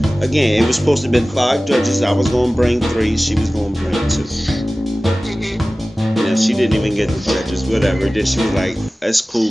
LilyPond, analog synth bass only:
\new Staff \with { instrumentName = "Analog synth bass" } { \clef bass \time 12/8 \key d \mixolydian \tempo 4. = 108 g,,8. g,,8. e,16 r16 g,,8. g,,8. g,,16 r16 g,8 r16 g,8. g,8 | e,,8 r16 e,,8 r16 e,,16 r16 e,,8. e,,8. e,,16 r16 e,,8 r16 d,8 r16 e,,8 | a,,8. a,,8. fis,16 r16 a,,8. a,,8. a,,16 r16 a,8 r16 a,8. g,8 | c,8 r16 c,8 r16 c,16 r16 c,8. c,8. c,16 r16 c,8 r16 a,,8 r16 aes,,8 | }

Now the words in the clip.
again, it was supposed to have been five judges. I was going to bring three. She was going to bring two. Mhm. Now she didn't even get the judges. Whatever. Then she was like, "That's cool.